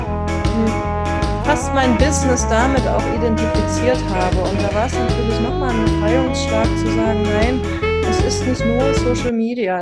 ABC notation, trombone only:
X:1
M:4/4
L:1/8
Q:"Swing" 1/4=155
K:E
V:1 name="Trombone"
G,6- G, B, | C D C2 A, G, A, C | D6 z2 | z8 |
z8 | z8 |]